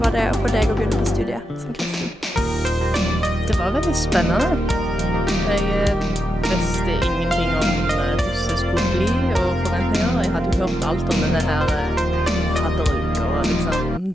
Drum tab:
CC |----------------|x---------------|----------------|----------------|
HH |x-xxx-xx--------|x-x-x-x-x-x-x-x-|x-x-x-x-x-x-x-x-|x-x-x-x-x-x-x-x-|
SD |------------oo-o|----o-------o---|----o----o--o---|----o-------o---|
T2 |oooooooo--------|----------------|----------------|----------------|
BD |o---o-----------|o-------o-------|o-------o-------|o-------o-------|

CC |----------------|----------------|
HH |x-x-x-x-x-x-x-x-|x-x-x-x-x-x-x-x-|
SD |----o----o--o---|----o-------o---|
T2 |----------------|----------------|
BD |o-------o-------|o-------o-------|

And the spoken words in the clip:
var det for deg å begynne på studiet som kristen? Det var veldig spennende. Jeg eh, visste ingenting om eh, hvordan det skulle bli, og forventninger. Jeg hadde jo hørt alt om denne her fadderuka, fadderuke, og liksom